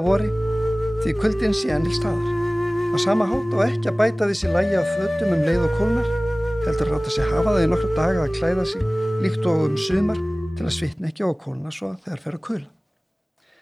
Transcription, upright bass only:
\new Staff \with { instrumentName = "Upright bass" } { \clef bass \time 10/8 \tempo 4 = 55 a,,4. a,,4. a,4 e,4 | a,,4. a,,4. a,4 e,4 | }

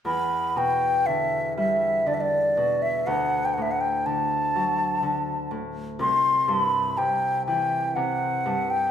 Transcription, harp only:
\new Staff \with { instrumentName = "Harp" } { \clef bass \time 3/4 \key e \minor \tempo 4 = 61 e,8 b,8 d8 g8 d8 b,8 | d,8 a,8 d8 fis8 d8 a,8 | c,8 g,8 c8 e8 c8 g,8 | }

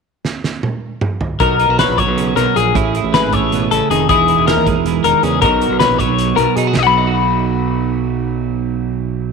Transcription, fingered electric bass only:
\new Staff \with { instrumentName = "Fingered electric bass" } { \clef bass \time 7/8 \key b \major \tempo 4 = 158 r2. r8 | b,,8. b,,8 ais,,8 b,,8. b,,16 r16 ais,,8 | a,,8. a,,8 gis,,8 a,,8. a,,16 r16 eis,,8 | e,,8. e,,8 dis,8 e,,8. e,,16 r16 e,8 |
b,,8. b,,8 ais,,8 b,,8. b,,16 r16 b,8 | b,,2.~ b,,8~ | b,,2.~ b,,8 | }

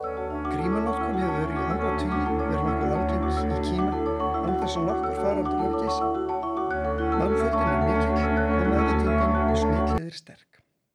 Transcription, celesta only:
\new Staff \with { instrumentName = "Celesta" } { \time 3/4 \key d \major \tempo 4 = 108 e'''16 fis''16 r16 d'''16 a''16 d'''16 cis'''16 e'''16 fis''16 a''16 cis'''16 d'''16 | e'''16 fis''16 r16 d'''16 a''16 d'''16 cis'''16 e'''16 fis''16 a''16 cis'''16 d'''16 | e'''16 fis''16 r16 d'''16 a''16 d'''16 cis'''16 e'''16 fis''16 a''16 cis'''16 d'''16 | e'''16 fis''16 r16 d'''16 a''16 d'''16 cis'''16 e'''16 fis''16 a''16 cis'''16 d'''16 |
fis'''16 fis''16 fis'''16 e'''16 a''16 e'''16 cis'''16 fis'''16 fis''16 a''16 cis'''16 e'''16 | fis'''16 fis''16 fis'''16 e'''16 a''16 e'''16 cis'''16 fis'''16 fis''16 a''16 cis'''16 e'''16 | }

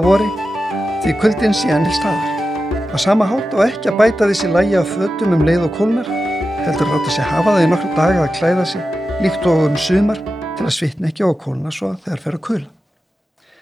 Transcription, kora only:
<<
  \new Staff \with { instrumentName = "Kora" } { \time 4/4 \key g \major \tempo 4 = 90 r16 a'16 e''16 d''8 e''16 a'8 g'16 b'8 d''16 b'8 a'16 c''16~ | c''16 d'16 a'16 g'8. d'8 d'16 fis'8. fis'8 e'16 g'16~ | g'16 a'16 e''16 d''8 e''16 a'8 g'16 b'8 d''16 b'8 a'16 c''16~ | c''16 d'16 a'16 g'8 a'16 d'8 d'16 fis'8 a'8. e'16 g'16 | }
  \new Staff \with { instrumentName = "Kora" } { \clef bass \time 4/4 \key g \major g,8 r8 g,8 r16 d8 r16 d8 r16 d8 r16 | c8 r8 c8 r16 g16 r8 d8 r16 a8 r16 | g,8 r8 g,8 r16 d8 r16 d8 r16 d8 r16 | c8 r8 c8 r16 g16 r8 d8 r16 a8 r16 | }
>>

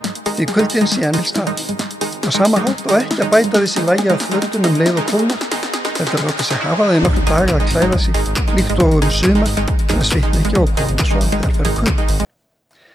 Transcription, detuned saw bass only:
\new Staff \with { instrumentName = "Detuned saw bass" } { \clef bass \time 4/4 \key gis \minor \tempo 4 = 137 r8 gis,,16 gis,,16 r8 gis,,16 gis,,16 r8 gis,,16 gis,,16 r8 gis,,16 gis,,16 | r8 gis,,16 gis,,16 r8 gis,,16 gis,,16 r8 gis,,16 gis,,16 r8 gis,,16 gis,,16 | r8 gis,,16 gis,,16 r8 gis,,16 gis,,16 r8 gis,,16 gis,,16 r8 gis,,16 gis,,16 | r8 gis,,16 gis,,16 r8 gis,,16 gis,,16 r8 gis,,16 gis,,16 r4 |
r8 gis,,16 gis,,16 r8 gis,,16 gis,,16 r8 gis,,16 gis,,16 r8 gis,,16 gis,,16 | r8 gis,,16 gis,,16 r8 gis,,16 gis,,16 r8 gis,,16 gis,,16 r8 gis,,16 gis,,16 | r8 gis,,16 gis,,16 r8 gis,,16 gis,,16 r8 gis,,16 gis,,16 r8 gis,,16 gis,,16 | }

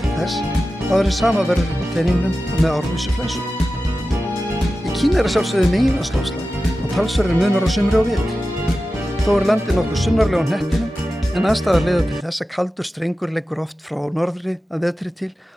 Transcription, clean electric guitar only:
\new Staff \with { instrumentName = "Clean electric guitar" } { \time 4/4 \key ees \major \tempo 4 = 118 <bes f' aes' d''>8 r16 <bes f' aes' f''>16 r8 <d' g' bes' d''>8 r16 <d' g' bes' d''>16 <d' g' bes' d''>16 r8 <d' g' bes' d''>16 <d' g' bes' d''>8 | <ees' g' bes' ees''>8 r16 <ees' g' bes' f''>16 r8 <b fis' ais' dis''>8 r16 <b fis' ais' dis''>16 <b fis' ais' dis''>16 r8 <b fis' ais' dis''>16 <b fis' ais' dis''>8 | <bes f' aes' d''>8 r16 <bes f' aes' f''>16 r8 <bes ees' g' d''>8 r16 <bes ees' g' d''>16 <bes ees' g' d''>16 r8 <bes ees' g' d''>16 <bes ees' g' d''>8 | <c' g' bes' ees''>8 r16 <c' g' bes' f''>16 r8 <b fis' ais' dis''>8 r16 <b fis' ais' dis''>16 <b fis' ais' dis''>16 r8 <b fis' ais' dis''>16 <b fis' ais' dis''>16 r16 |
<bes f' aes' d''>8 r16 <bes f' aes' f''>16 r8 <bes ees' g' d''>8 <bes ees' g' d''>8 r16 <bes ees' g' d''>16 r16 <bes f' aes' d''>16 <bes f' aes' d''>8 | r16 <d' g' bes' d''>16 <d' g' bes' d''>16 r8. <d' g' bes' d''>16 <d' g' bes' f''>16 r16 <d' g' bes' f''>8 r16 <d' g' bes' d''>8 r16 <d' g' bes' d''>16 | }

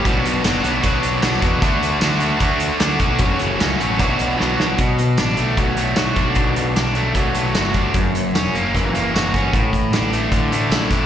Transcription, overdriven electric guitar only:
\new Staff \with { instrumentName = "Overdriven electric guitar" } { \time 4/4 \key b \minor \tempo 4 = 152 <b, fis b d' fis'>4 <fis b d' fis'>8 <b d' fis'>8 <fis b d' fis'>4 <b, fis b d' fis'>8 <b d' fis'>8 | <d a d' fis'>4 <d a d' fis'>8 <a d' fis'>8 <d a d' fis'>4 <d a d' fis'>8 <a d' fis'>8 | <fis, cis fis a cis' fis'>4 <fis a cis' fis'>8 <fis a cis' fis'>8 <b, fis b d' fis'>4 <b, fis b d' fis'>8 <b d' fis'>8 | b,4 d'8 a8 fis8 a8 fis'8 d'8 |
b,4 d'8 a8 fis8 a8 fis'8 d'8 | fis,4 cis'8 ais8 e8 ais8 fis'8 cis'8 | a,4 d'8 a8 d8 a8 e'8 d'8 | }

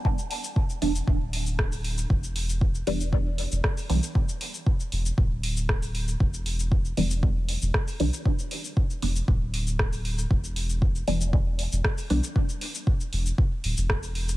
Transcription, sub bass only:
\new Staff \with { instrumentName = "Sub bass" } { \clef bass \time 4/4 \key e \minor \tempo 4 = 117 r4. e,,16 r16 d,,2 | e,,4. e,,4~ e,,16 e,,16 r8 b,,16 r16 | r4. e,,16 r16 d,,2 | e,,4. e,,4~ e,,16 e,,16 r8 b,,16 r16 |
r4. e,,16 r16 d,,2 | e,,4. e,,4~ e,,16 e,,16 r8 b,,16 r16 | r4. e,,16 r8. d,,16 e,,4~ e,,16 | }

